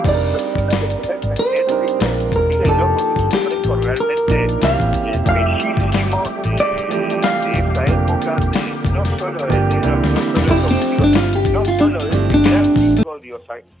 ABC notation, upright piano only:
X:1
M:4/4
L:1/16
Q:"Swing 16ths" 1/4=92
K:F
V:1 name="Upright piano"
[G,CD_E_AB]6- [G,CDEAB] z3 [G,CDEB]2 [_A,CDFB]4 | [F,B,D_EG]6- [F,B,DEG] z3 [F,B,DEB]2 [=E,B,C_D_G=G]4 | [F,A,CE_G=G]6- [F,A,CE_G=G] z3 [E,F,A,CG]6 | [F,B,CDG]6- [F,B,CDG] z3 [F,B,CDG]2 [E,B,CDG]4 |
[F,A,CDG]6- [F,A,CDG] z3 [F,A,CDG]6 |]